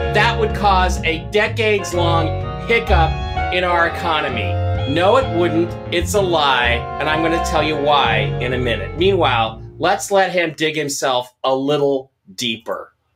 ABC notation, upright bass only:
X:1
M:4/4
L:1/8
Q:"Swing" 1/4=127
K:Bbm
V:1 name="Upright bass" clef=bass
D,,2 C,,2 B,,, z A,,,2 | G,,,2 B,,,2 (3D,, B,,, G,,, E,,2 | F,, z G,,2 ^G,,2 =A,,2 | (3B,, A,, F,, C,2 E,, z C,,2 |
B,,,2 G,,,2 F,,,2 =A,,,2 | B,,, z6 z |]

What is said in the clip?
That would cause a decades long hiccup in our economy. No, it wouldn't. It's a lie. And I'm going to tell you why in a minute. Meanwhile, let's let him dig himself a little deeper